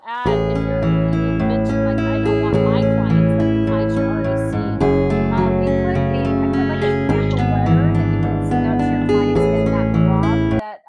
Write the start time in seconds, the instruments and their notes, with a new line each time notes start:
0.26 picked electric bass A1, steel-string acoustic guitar A2 G#4
0.55 steel-string acoustic guitar C#4
0.83 steel-string acoustic guitar E3
1.13 steel-string acoustic guitar E4
1.40 steel-string acoustic guitar A2
1.69 steel-string acoustic guitar C#4
1.98 steel-string acoustic guitar E4
2.25 steel-string acoustic guitar G#4
2.53 picked electric bass A1, steel-string acoustic guitar A2 G#4
2.82 steel-string acoustic guitar C#4
3.10 steel-string acoustic guitar E3
3.40 steel-string acoustic guitar E4
3.67 steel-string acoustic guitar A2
3.96 steel-string acoustic guitar C#4
4.24 steel-string acoustic guitar A2
4.53 steel-string acoustic guitar G#2
4.80 picked electric bass F#1, steel-string acoustic guitar F#2 G#4
5.10 steel-string acoustic guitar A3
5.37 steel-string acoustic guitar F#3
5.67 steel-string acoustic guitar C#4
5.95 steel-string acoustic guitar C#3
6.25 steel-string acoustic guitar A3
6.53 steel-string acoustic guitar C#4
6.82 steel-string acoustic guitar G#4
7.09 picked electric bass G#1, steel-string acoustic guitar G#2 G#4
7.39 steel-string acoustic guitar B3
7.66 steel-string acoustic guitar E3
7.95 steel-string acoustic guitar D4
8.23 steel-string acoustic guitar G#2
8.51 steel-string acoustic guitar B3
8.79 steel-string acoustic guitar D4
9.09 steel-string acoustic guitar G#4
9.35 picked electric bass A1, steel-string acoustic guitar A2 G#4
9.66 steel-string acoustic guitar C#4
9.94 steel-string acoustic guitar E3
10.23 steel-string acoustic guitar E4
10.51 steel-string acoustic guitar A2